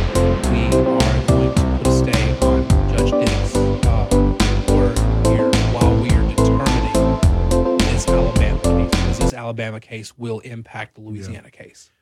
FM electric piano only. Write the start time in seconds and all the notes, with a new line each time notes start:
0.15 C4 F4 A4 C5
0.72 C4 E4 G4 C5
0.86 C4 E4 G4 C5
1.29 C4 E4 G4 D5
1.85 C4 E4 G4 C5
2.42 C4 E4 G4 C5
2.98 B3 D4 G4 B4
3.12 B3 D4 G4 D5
3.55 B3 D4 G4 B4
4.11 B3 D4 G4 B4
4.68 B3 D4 G4 B4
5.25 C4 E4 A4 C5
5.39 C4 E4 A4 C5
5.81 C4 E4 A4 B4
6.38 C4 E4 A4 B4 C6
6.66 A5
6.95 C4 E4 A4 C5 E5
7.51 C4 F4 A4 C5
7.65 C4 F4 A4 C5
8.08 C4 F4 A4 C5
8.64 C4 F4 A4 D5
9.21 C4 F4 A4 B4